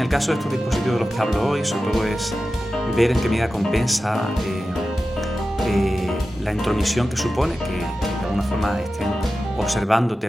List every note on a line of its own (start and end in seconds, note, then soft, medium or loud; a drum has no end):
0.11 0.68 G#2 medium
0.11 kick medium
0.11 snare soft
0.11 ride medium
0.30 0.54 F3 medium
0.30 0.54 A#3 medium
0.30 0.53 D4 medium
0.30 0.53 F4 medium
0.50 0.74 C5 loud
0.50 snare soft
0.50 ride medium
0.71 1.07 G2 medium
0.71 0.91 F3 medium
0.71 0.91 A#3 medium
0.71 0.91 D4 medium
0.71 0.90 F4 medium
0.71 0.95 F5 medium
0.71 kick medium
0.71 snare loud
0.71 ride medium
0.92 1.12 C5 medium
0.92 muted clean electric guitar stroke medium
1.10 1.30 A#2 medium
1.10 1.32 C5 loud
1.10 snare soft
1.10 ride medium
1.21 1.39 F3 medium
1.21 1.39 A#3 medium
1.21 1.39 D4 medium
1.21 1.38 F4 medium
1.32 1.89 G2 medium
1.32 1.52 F5 medium
1.32 kick medium
1.32 snare soft
1.32 ride medium
1.53 1.72 C5 medium
1.71 1.82 F3 medium
1.71 1.81 A#3 medium
1.71 1.81 D4 medium
1.71 1.80 F4 medium
1.71 1.79 F4 medium
1.71 1.81 G4 medium
1.71 3.51 A#4 loud
1.71 snare soft
1.71 ride medium
1.82 1.92 F3 medium
1.82 1.92 A#3 medium
1.82 1.93 D4 medium
1.82 1.93 F4 medium
1.93 2.50 G1 medium
1.93 muted clean electric guitar stroke soft
1.93 kick medium
1.93 snare loud
1.93 ride medium
2.31 2.46 F3 medium
2.31 2.46 A#3 medium
2.31 2.47 D4 medium
2.31 2.47 F4 medium
2.31 snare soft
2.31 ride medium
2.54 2.89 G#1 loud
2.54 kick medium
2.54 snare soft
2.54 ride medium
2.73 2.96 D#3 medium
2.73 2.96 G#3 medium
2.73 2.96 C4 medium
2.73 2.96 D#4 loud
2.93 3.13 D#2 medium
2.93 snare soft
2.93 ride medium
3.14 3.50 D#2 medium
3.14 3.34 D#3 medium
3.14 3.34 G#3 medium
3.14 3.34 C4 medium
3.14 3.33 D#4 medium
3.14 kick medium
3.14 snare loud
3.14 ride medium
3.34 muted clean electric guitar stroke medium
3.53 3.73 F2 medium
3.53 snare soft
3.53 ride medium
3.65 3.82 D#3 medium
3.65 3.82 G#3 medium
3.65 3.82 C4 medium
3.65 3.81 D#4 medium
3.75 4.32 G#2 medium
3.75 kick medium
3.75 snare soft
3.75 ride medium
4.14 4.25 D#3 medium
4.14 4.25 G#3 medium
4.14 4.25 C4 medium
4.14 4.24 D#4 medium
4.14 4.76 D#5 loud
4.14 snare soft
4.14 ride medium
4.26 4.35 D#3 medium
4.26 4.36 G#3 medium
4.26 4.36 C4 medium
4.26 4.36 D#4 medium
4.36 4.72 F2 medium
4.36 muted clean electric guitar stroke soft
4.36 kick medium
4.36 snare loud
4.36 ride medium
4.75 4.95 D#2 loud
4.75 4.90 D#3 medium
4.75 4.90 G#3 medium
4.75 4.90 C4 medium
4.75 4.90 D#4 medium
4.75 4.84 F4 medium
4.75 4.85 G#4 medium
4.75 5.36 C5 medium
4.75 snare soft
4.75 ride medium
4.97 5.54 D#1 loud
4.97 kick medium
4.97 snare soft
4.97 ride medium
5.16 5.40 D#3 medium
5.16 5.40 G3 medium
5.16 5.39 A#3 loud
5.16 5.39 D#4 medium
5.37 5.58 G4 loud
5.37 snare soft
5.37 ride medium
5.58 5.94 C2 medium
5.58 5.77 D#3 medium
5.58 5.78 G3 medium
5.58 5.77 A#3 medium
5.58 5.77 D#4 medium
5.58 6.17 G4 loud
5.58 kick medium
5.58 snare loud
5.58 ride medium
5.78 muted clean electric guitar stroke medium
5.97 6.17 D#2 medium
5.97 snare soft
5.97 ride medium
6.08 6.20 D#3 medium
6.08 6.19 G3 medium
6.08 6.19 A#3 medium
6.08 6.19 D#4 loud
6.19 6.76 A#1 medium
6.19 kick medium
6.19 snare soft
6.19 ride medium
6.58 6.68 F3 medium
6.58 6.68 A#3 medium
6.58 6.68 D4 medium
6.58 6.67 F4 medium
6.58 snare soft
6.58 ride medium
6.68 6.78 F3 medium
6.68 6.79 A#3 medium
6.68 6.79 D4 medium
6.68 6.79 F4 loud
6.80 7.37 D#2 medium
6.80 muted clean electric guitar stroke medium
6.80 kick medium
6.80 snare loud
6.80 ride medium
7.18 7.33 F3 medium
7.18 7.33 A#3 loud
7.18 7.33 D4 medium
7.18 7.33 F4 medium
7.18 snare soft
7.18 ride medium
7.41 7.76 D#1 medium
7.41 kick medium
7.41 snare soft
7.41 crash medium
7.60 7.83 D#3 medium
7.60 7.83 G3 medium
7.60 7.83 A#3 medium
7.60 7.83 D#4 medium
7.79 7.99 A#1 medium
7.79 7.91 F5 medium
7.79 7.90 G5 medium
7.79 8.04 A#5 medium
7.79 snare soft
7.79 ride medium
8.01 8.37 A#1 medium
8.01 8.20 D#3 medium
8.01 8.20 G3 medium
8.01 8.20 A#3 medium
8.01 8.19 D#4 loud
8.01 8.21 G5 medium
8.01 kick medium
8.01 snare loud
8.01 ride medium
8.20 8.31 C5 medium
8.20 8.31 D5 medium
8.20 8.45 F5 medium
8.20 muted clean electric guitar stroke soft
8.40 8.60 C2 medium
8.40 8.62 D#5 medium
8.40 snare soft
8.40 ride medium
8.51 8.68 D#3 medium
8.51 8.68 G3 medium
8.51 8.68 A#3 medium
8.51 8.68 D#4 medium
8.62 9.19 D#2 medium
8.62 8.85 C5 loud
8.62 kick medium
8.62 snare soft
8.62 ride medium
8.84 9.03 A#4 medium
9.01 9.11 D#3 medium
9.01 9.11 G3 medium
9.01 9.11 A#3 medium
9.01 9.10 D#4 medium
9.01 9.25 G4 medium
9.01 snare soft
9.01 ride medium
9.11 9.21 D#3 medium
9.11 9.22 G3 medium
9.11 9.22 A#3 medium
9.11 9.22 D#4 loud
9.22 9.58 C2 medium
9.22 9.43 F4 medium
9.22 muted clean electric guitar stroke soft
9.22 kick medium
9.22 snare loud
9.22 ride medium
9.44 9.84 G4 medium
9.61 9.81 A#1 medium
9.61 9.76 D#3 medium
9.61 9.76 G3 medium
9.61 9.76 A#3 medium
9.61 9.76 D#4 medium
9.61 snare soft
9.61 ride medium